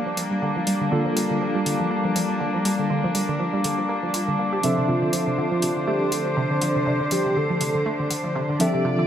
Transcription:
0.00 0.89 G3 medium
0.00 4.59 G3 medium
0.00 0.89 A#3 medium
0.00 4.60 A#3 medium
0.00 0.89 D4 medium
0.00 9.06 D4 medium
0.00 0.89 F4 medium
0.00 0.90 A4 medium
0.06 0.13 F3 medium
0.17 0.26 F3 medium
0.17 open hi-hat medium
0.31 0.41 G3 medium
0.42 0.47 D3 loud
0.56 0.60 F3 medium
0.67 0.72 G3 medium
0.67 open hi-hat medium
0.81 0.88 D3 medium
0.91 1.05 D3 loud
0.91 4.60 G3 medium
0.91 4.61 A#3 medium
0.91 4.61 D4 medium
0.91 4.61 F4 medium
0.91 4.61 A4 medium
1.05 1.10 F3 medium
1.16 1.25 G3 medium
1.16 open hi-hat loud
1.30 1.41 D3 medium
1.42 1.50 F3 medium
1.55 1.65 G3 medium
1.66 1.75 D3 medium
1.66 open hi-hat medium
1.80 1.87 F3 medium
1.91 1.96 A#3 loud
2.04 2.12 F3 medium
2.16 2.24 F3 medium
2.16 open hi-hat loud
2.29 2.40 G3 medium
2.40 2.46 D3 medium
2.54 2.58 F3 medium
2.65 2.70 G3 medium
2.65 open hi-hat medium
2.79 2.86 D3 medium
2.90 3.03 D3 loud
3.04 3.08 F3 loud
3.15 3.24 G3 medium
3.15 open hi-hat medium
3.28 3.39 D3 medium
3.40 3.48 F3 medium
3.53 3.64 G3 medium
3.64 3.73 D3 medium
3.64 open hi-hat medium
3.78 3.85 F3 medium
3.89 3.94 A#3 loud
4.03 4.10 F3 medium
4.14 4.23 F4 medium
4.14 open hi-hat medium
4.28 4.35 D3 medium
4.39 4.52 A#3 medium
4.53 4.60 G4 medium
4.63 4.72 C3 medium
4.63 9.06 D3 medium
4.63 8.57 F3 medium
4.63 8.57 C4 medium
4.63 8.58 D4 medium
4.63 8.58 A4 medium
4.63 8.56 C5 medium
4.63 8.58 E5 medium
4.63 open hi-hat medium
4.77 4.84 C3 medium
4.88 5.02 C3 loud
4.88 5.34 F4 medium
5.02 5.06 D3 medium
5.13 5.22 F3 medium
5.13 open hi-hat medium
5.27 5.37 C3 medium
5.37 5.47 D3 loud
5.37 5.88 F4 medium
5.52 5.62 F3 medium
5.62 5.71 C3 medium
5.62 open hi-hat medium
5.76 5.83 D3 medium
5.87 5.93 A3 loud
5.87 6.14 G4 medium
6.01 6.08 D3 medium
6.12 6.21 D3 medium
6.12 6.36 A4 medium
6.12 open hi-hat medium
6.25 6.36 F3 medium
6.37 6.42 C3 loud
6.37 6.89 C5 medium
6.51 6.55 D3 medium
6.62 6.67 F3 medium
6.62 open hi-hat medium
6.75 6.83 C3 medium
6.86 7.00 C3 loud
6.86 7.11 D5 loud
7.00 7.04 D3 loud
7.11 7.20 F3 medium
7.11 7.39 G4 medium
7.11 open hi-hat medium
7.25 7.36 C3 medium
7.36 7.45 D3 medium
7.36 8.11 A4 medium
7.50 7.60 F3 medium
7.61 7.70 C3 medium
7.61 open hi-hat medium
7.75 7.82 D3 medium
7.86 7.91 A3 loud
7.99 8.07 D3 medium
8.11 8.19 D3 medium
8.11 open hi-hat medium
8.24 8.35 F3 medium
8.35 8.41 C3 medium
8.49 8.53 D3 medium
8.59 9.06 F3 medium
8.59 8.65 F3 medium
8.59 9.06 C4 medium
8.59 9.06 D4 medium
8.59 8.87 G4 medium
8.59 9.06 A4 medium
8.59 9.06 D5 medium
8.59 9.06 E5 medium
8.59 open hi-hat medium
8.74 8.81 C3 medium
8.85 8.98 C3 loud
8.85 9.06 F4 medium
8.98 9.03 D3 loud

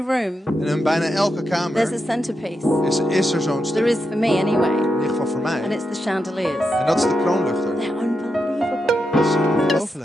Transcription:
0.47 2.61 D#3 medium
0.47 2.61 G#3 medium
0.47 2.62 C#4 medium
0.51 2.63 F4 medium
0.51 2.64 F#4 medium
0.51 2.64 A#4 medium
2.63 4.24 D#3 medium
2.63 4.24 G#3 medium
2.63 4.25 C#4 medium
2.68 4.26 F4 medium
2.68 4.27 F#4 medium
2.68 4.28 A#4 medium
4.27 4.55 D#3 medium
4.27 4.51 G#3 soft
4.27 4.56 C#4 soft
4.27 4.56 F4 soft
4.27 4.56 F#4 medium
4.27 4.57 A#4 medium
4.52 6.66 G#3 medium
4.52 6.67 B3 medium
4.52 6.68 D#4 medium
4.58 6.69 F#4 medium
4.58 6.70 A#4 medium
6.45 6.59 C#5 medium
6.60 6.71 D#5 medium
6.72 6.86 F#5 medium
6.87 7.12 D#5 medium
6.95 9.09 G#3 medium
6.95 9.10 C#4 medium
6.95 9.11 F4 medium
7.01 9.12 F#4 medium
7.01 9.13 A#4 medium
8.34 8.59 D#5 medium
8.61 8.86 F5 medium
8.88 9.65 A#4 medium
8.88 9.13 A#5 medium
9.13 9.47 D#3 medium
9.13 9.47 G#3 medium
9.13 9.48 C#4 medium
9.13 9.48 F4 medium
9.13 9.49 F#4 medium
9.13 9.49 A#4 loud
9.55 9.82 D#3 medium
9.55 9.82 G#3 medium
9.55 9.82 C#4 medium
9.55 9.82 F4 medium
9.55 9.82 F#4 medium
9.55 9.82 C#5 medium
9.70 9.82 C#5 loud

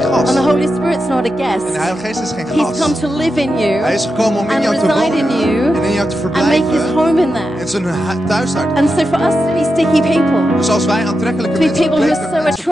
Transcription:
0.00 0.13 F#1 medium
0.00 0.13 F#2 medium
0.00 0.19 C#3 medium
0.00 0.15 E3 medium
0.00 0.19 B3 medium
0.00 2.47 F#4 soft
0.00 2.47 A#4 soft
0.00 0.19 B4 medium
0.00 0.14 C#5 medium
0.00 2.46 D#5 medium
0.00 0.19 E5 medium
0.00 0.19 F#5 medium
0.00 0.19 G#5 loud
0.16 2.79 B1 medium
0.16 2.79 B2 medium
0.48 1.13 F#3 medium
0.82 1.46 D#4 medium
1.14 1.80 F#3 soft
1.47 2.80 D#4 soft
1.81 2.48 F#3 soft
2.16 2.82 A#3 soft
2.16 2.48 F#5 medium
2.50 2.82 F#3 soft
2.50 2.81 D#5 medium
2.83 5.39 E2 medium
3.16 3.80 B2 soft
3.47 4.75 E3 soft
3.47 3.56 D#4 medium
3.55 3.63 E4 medium
3.62 4.16 D#4 medium
3.82 5.07 B2 soft
4.15 5.40 G#3 medium
4.15 4.45 E4 medium
4.47 4.80 E4 medium
4.78 5.41 D#3 soft
4.78 5.08 D#4 medium
5.10 5.44 C#4 medium
5.43 7.90 D#2 medium
5.43 6.36 F#3 medium
5.43 5.76 B3 medium
5.74 6.96 B2 soft
5.74 6.36 D#4 medium
6.06 7.28 D#3 soft
6.37 6.69 F#3 medium
6.37 6.70 D#4 medium
6.68 7.91 F#3 soft
6.68 7.59 B3 medium
7.31 7.92 B2 soft
7.93 8.54 F#2 medium
8.25 8.86 C#3 medium
8.55 9.80 F#2 medium
8.55 9.21 D#4 medium
8.88 10.12 C#3 medium
9.19 10.44 A#3 medium
9.19 9.49 E4 loud
9.51 9.84 E4 loud
9.83 10.46 F#2 medium
9.83 10.13 D#4 loud
10.15 10.46 C#4 medium
10.49 11.11 F#2 medium
10.49 10.80 D#3 medium
10.49 12.42 B3 medium
10.81 11.43 D#3 medium
11.12 12.41 F#2 medium
11.44 12.56 D#3 medium
11.44 11.75 C#5 medium
11.77 12.09 D#5 medium
12.11 12.43 F#5 medium
12.46 12.56 F#2 medium
12.46 12.56 G#5 medium

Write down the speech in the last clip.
gast. And the Holy Spirit's not a guest. En de Heilige Geest is geen He's come gast. to live in you Hij is gekomen om in and jou te wonen you en in jou te and make his verblijven home in there. en zijn hu- thuis daar te And maken. so for us to be sticky people, Dus als wij aantrekkelijke to be mensen, people who are so mensen